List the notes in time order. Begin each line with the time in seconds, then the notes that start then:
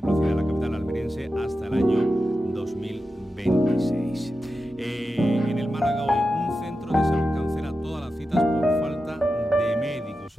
0.03 D#2 D#3 G3 D4
0.08 F4
0.88 A#4
1.32 G4
1.71 C3 G3
1.77 A#3 E4
1.82 F#4
3.45 B2 F#3 A#3 C#4
3.49 D#4
5.17 A#2 F3 G#3 C4 D4
5.82 F5
6.05 G#4
6.09 G#5
6.49 F4
6.90 D#2 D#3 G3
6.94 F4 G5
8.33 F3 A#3 D#4 G4 F5
8.63 D#5
9.21 D5
9.52 D5